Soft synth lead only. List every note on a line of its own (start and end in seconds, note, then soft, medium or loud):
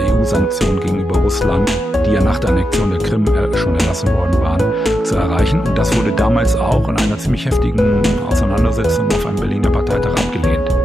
0.00 0.36 C#5 loud
0.34 0.63 B4 loud
0.61 1.01 G#4 medium
1.14 1.43 G#4 loud
1.41 1.95 B4 loud
1.94 2.49 C#5 loud
2.47 2.75 B4 loud
2.74 3.13 G#4 medium
3.27 3.55 G#4 loud
3.53 4.08 B4 loud
4.07 4.59 C#5 loud
4.59 4.88 B4 medium
4.86 5.26 A4 medium
5.39 5.67 A4 loud
5.66 5.81 C#5 loud
5.79 6.20 B4 medium
6.19 7.25 C#5 loud
7.52 7.64 G#4 loud
7.78 8.28 B4 loud
8.31 8.80 C#5 loud
8.84 9.12 B4 loud
9.11 9.50 G#4 medium
9.64 9.92 G#4 loud
9.90 10.45 B4 loud
10.43 10.84 C#5 loud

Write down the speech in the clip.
EU-Sanktionen gegenüber Russland die ja nach der Annexion der Krim äh, schon erlassen worden waren, zu erreichen. Und das wurde damals auch in einer ziemlich heftigen Auseinandersetzung auf einem Berliner Parteitag abgelehnt.